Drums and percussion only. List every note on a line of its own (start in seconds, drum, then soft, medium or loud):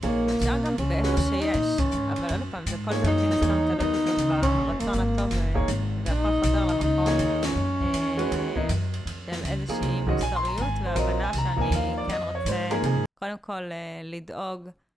0.02 ride medium
0.27 snare soft
0.41 hi-hat pedal soft
0.41 ride medium
0.65 ride soft
0.78 ride medium
1.03 snare soft
1.17 hi-hat pedal medium
1.17 ride medium
1.41 ride soft
1.54 ride medium
1.78 kick medium
1.78 ride medium
1.91 hi-hat pedal medium
2.16 ride soft
2.29 ride medium
2.67 hi-hat pedal medium
2.67 ride medium
2.91 snare soft
2.91 ride soft
3.04 ride medium
3.17 snare soft
3.30 snare soft
3.42 hi-hat pedal soft
3.42 ride medium
3.80 ride medium
3.93 snare soft
4.06 snare soft
4.18 hi-hat pedal medium
4.18 ride medium
4.43 kick medium
4.43 ride medium
4.80 ride medium
4.93 hi-hat pedal soft
5.18 ride soft
5.31 snare soft
5.31 ride medium
5.56 kick medium
5.68 hi-hat pedal medium
5.68 ride medium
6.06 ride medium
6.43 hi-hat pedal medium
6.43 ride medium
6.69 ride soft
6.81 ride medium
7.06 snare medium
7.06 ride soft
7.19 hi-hat pedal soft
7.19 ride medium
7.43 snare medium
7.43 ride medium
7.81 kick soft
7.94 hi-hat pedal soft
7.94 ride medium
8.19 ride soft
8.32 ride medium
8.56 kick soft
8.69 hi-hat pedal medium
8.69 ride medium
8.94 ride soft
9.07 ride soft
9.32 snare soft
9.45 hi-hat pedal soft
9.45 ride medium
9.69 ride soft
9.83 ride medium
10.07 kick soft
10.21 hi-hat pedal soft
10.21 ride medium
10.45 ride soft
10.58 ride medium
10.96 hi-hat pedal medium
10.96 ride medium
11.33 ride medium
11.58 kick medium
11.72 hi-hat pedal soft
11.72 ride medium
12.09 ride soft
12.46 hi-hat pedal medium
12.46 ride medium
12.71 ride soft
12.84 ride medium